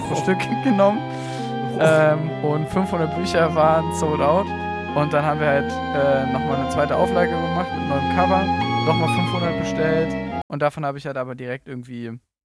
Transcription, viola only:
0, 0, Header, 1, 2, 480
1, 0, Start_track
1, 0, Tempo, 892857
1, 31, Time_signature, 3, 2, 24, 8
1, 1951, Tempo, 851064
1, 2431, Tempo, 814111
1, 4351, Tempo, 859599
1, 5848, End_track
2, 0, Start_track
2, 0, Title_t, "Viola"
2, 0, Program_c, 0, 41
2, 28, Note_on_c, 0, 55, 26
2, 264, Note_on_c, 0, 60, 28
2, 272, Note_off_c, 0, 55, 0
2, 501, Note_off_c, 0, 60, 0
2, 504, Note_on_c, 0, 60, 40
2, 741, Note_on_c, 0, 58, 37
2, 749, Note_off_c, 0, 60, 0
2, 982, Note_off_c, 0, 58, 0
2, 985, Note_on_c, 0, 56, 37
2, 1224, Note_on_c, 0, 55, 31
2, 1232, Note_off_c, 0, 56, 0
2, 1454, Note_off_c, 0, 55, 0
2, 1457, Note_on_c, 0, 56, 31
2, 1702, Note_on_c, 0, 60, 30
2, 1710, Note_off_c, 0, 56, 0
2, 1952, Note_on_c, 0, 56, 33
2, 1961, Note_off_c, 0, 60, 0
2, 2200, Note_on_c, 0, 60, 34
2, 2208, Note_off_c, 0, 56, 0
2, 2432, Note_off_c, 0, 60, 0
2, 2435, Note_on_c, 0, 56, 37
2, 2674, Note_on_c, 0, 60, 31
2, 2683, Note_off_c, 0, 56, 0
2, 2911, Note_off_c, 0, 60, 0
2, 2918, Note_on_c, 0, 58, 36
2, 3159, Note_on_c, 0, 60, 37
2, 3168, Note_off_c, 0, 58, 0
2, 3403, Note_on_c, 0, 58, 43
2, 3412, Note_off_c, 0, 60, 0
2, 3640, Note_on_c, 0, 60, 43
2, 3649, Note_off_c, 0, 58, 0
2, 3876, Note_off_c, 0, 60, 0
2, 3884, Note_on_c, 0, 58, 48
2, 4123, Note_on_c, 0, 60, 42
2, 4131, Note_off_c, 0, 58, 0
2, 4357, Note_off_c, 0, 60, 0
2, 4361, Note_on_c, 0, 60, 49
2, 4839, Note_on_c, 0, 61, 53
2, 4848, Note_off_c, 0, 60, 0
2, 5304, Note_off_c, 0, 61, 0
2, 5311, Note_on_c, 0, 61, 49
2, 5784, Note_off_c, 0, 61, 0
2, 5798, Note_on_c, 0, 60, 36
2, 5848, Note_off_c, 0, 60, 0
2, 5848, End_track
0, 0, End_of_file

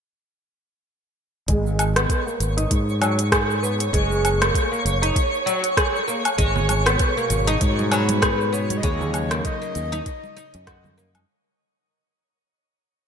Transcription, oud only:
0, 0, Header, 1, 2, 480
1, 0, Start_track
1, 0, Key_signature, 5, "minor"
1, 0, Tempo, 612245
1, 1168, Time_signature, 4, 2, 24, 8
1, 10254, End_track
2, 0, Start_track
2, 0, Title_t, "Oud"
2, 0, Program_c, 0, 24
2, 1163, Note_on_c, 0, 56, 81
2, 1527, Note_off_c, 0, 56, 0
2, 1537, Note_on_c, 0, 59, 73
2, 1767, Note_off_c, 0, 59, 0
2, 1778, Note_on_c, 0, 58, 69
2, 2007, Note_off_c, 0, 58, 0
2, 2016, Note_on_c, 0, 63, 94
2, 2119, Note_off_c, 0, 63, 0
2, 2362, Note_on_c, 0, 54, 89
2, 2494, Note_off_c, 0, 54, 0
2, 2603, Note_on_c, 0, 68, 78
2, 2734, Note_off_c, 0, 68, 0
2, 2843, Note_on_c, 0, 59, 71
2, 2974, Note_off_c, 0, 59, 0
2, 3086, Note_on_c, 0, 56, 80
2, 3449, Note_off_c, 0, 56, 0
2, 3461, Note_on_c, 0, 58, 73
2, 3689, Note_off_c, 0, 58, 0
2, 3698, Note_on_c, 0, 58, 76
2, 3927, Note_off_c, 0, 58, 0
2, 3938, Note_on_c, 0, 63, 96
2, 4040, Note_off_c, 0, 63, 0
2, 4280, Note_on_c, 0, 54, 91
2, 4412, Note_off_c, 0, 54, 0
2, 4525, Note_on_c, 0, 68, 76
2, 4655, Note_off_c, 0, 68, 0
2, 4765, Note_on_c, 0, 58, 73
2, 4895, Note_off_c, 0, 58, 0
2, 5002, Note_on_c, 0, 56, 77
2, 5367, Note_off_c, 0, 56, 0
2, 5377, Note_on_c, 0, 59, 78
2, 5607, Note_off_c, 0, 59, 0
2, 5623, Note_on_c, 0, 58, 74
2, 5850, Note_off_c, 0, 58, 0
2, 5859, Note_on_c, 0, 63, 100
2, 5961, Note_off_c, 0, 63, 0
2, 6207, Note_on_c, 0, 54, 94
2, 6336, Note_off_c, 0, 54, 0
2, 6444, Note_on_c, 0, 68, 76
2, 6575, Note_off_c, 0, 68, 0
2, 6684, Note_on_c, 0, 59, 70
2, 6814, Note_off_c, 0, 59, 0
2, 6924, Note_on_c, 0, 56, 82
2, 7288, Note_off_c, 0, 56, 0
2, 7298, Note_on_c, 0, 58, 75
2, 7527, Note_off_c, 0, 58, 0
2, 7539, Note_on_c, 0, 58, 77
2, 7768, Note_off_c, 0, 58, 0
2, 7779, Note_on_c, 0, 63, 98
2, 7880, Note_off_c, 0, 63, 0
2, 8127, Note_on_c, 0, 63, 100
2, 8249, Note_off_c, 0, 63, 0
2, 8365, Note_on_c, 0, 66, 83
2, 8495, Note_off_c, 0, 66, 0
2, 8605, Note_on_c, 0, 58, 72
2, 8684, Note_off_c, 0, 58, 0
2, 10254, End_track
0, 0, End_of_file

